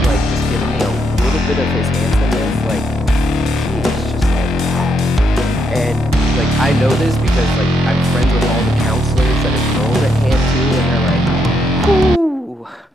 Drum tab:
CC |x-----x---------|----------------|x-----x---------|------x---------|
HH |--o-o-----o-o-o-|o-o-o-o-o-o-o-o-|--o-o-----o-o-o-|o-o-o-----------|
SD |----o-------o---|----o-------o---|----o-------o---|----o---o-------|
T1 |----------------|----------------|----------------|----------oo----|
T2 |----------------|----------------|----------------|------------o---|
FT |----------------|----------------|----------------|--------------oo|
BD |o-----o----o----|o-----o----o----|o-----o----o----|o-----o---------|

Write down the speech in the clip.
like just given me a little bit of his handsomeness? Like he is just like. Whew and like I know this because like I'm friends with all the counselors that are girls at camp too, and they're like, whoo,